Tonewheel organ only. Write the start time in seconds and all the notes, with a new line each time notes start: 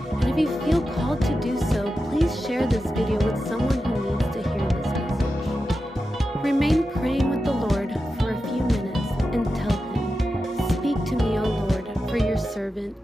Already playing: B4 D#5 F5 C#6
1.21 G#4 F#5 B5
3.20 B4 F5 C#6
5.19 B4 F5 G#5 C#6
7.19 A#3 D#5 F#5 A#5
9.20 F5 A#5 C#6
11.19 G#4 D#5 F#5 G#5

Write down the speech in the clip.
And if you feel called to do so, please share this video with someone who needs to hear this message. Remain praying with the Lord for a few minutes and tell Him, Speak to me, O Lord, for your servant